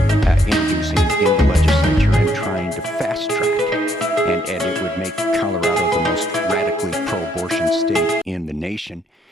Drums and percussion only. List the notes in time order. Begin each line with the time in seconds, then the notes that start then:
0.10 cabasa
0.22 kick, snare
0.39 cabasa
0.52 snare, cabasa
0.68 cabasa
0.97 kick, cabasa
1.11 cabasa
1.26 cabasa
1.39 high tom
1.55 snare, cabasa
1.68 snare, mid tom, cabasa
1.84 kick, mid tom, cabasa
2.13 mid tom, cabasa
2.27 cabasa
2.43 cabasa
2.72 cabasa
2.86 cabasa
3.01 cabasa
3.30 cabasa
3.43 cabasa
3.59 cabasa
3.88 cabasa
4.02 cabasa
4.17 cabasa
4.46 cabasa
4.60 cabasa
4.76 cabasa
5.05 cabasa
5.18 cabasa
5.34 cabasa
5.64 cabasa
5.77 cabasa
5.93 cabasa
6.22 cabasa
6.35 cabasa
6.51 cabasa
6.80 cabasa
6.93 cabasa
7.09 cabasa
7.38 cabasa
7.51 cabasa
7.67 cabasa
7.96 cabasa
8.10 cabasa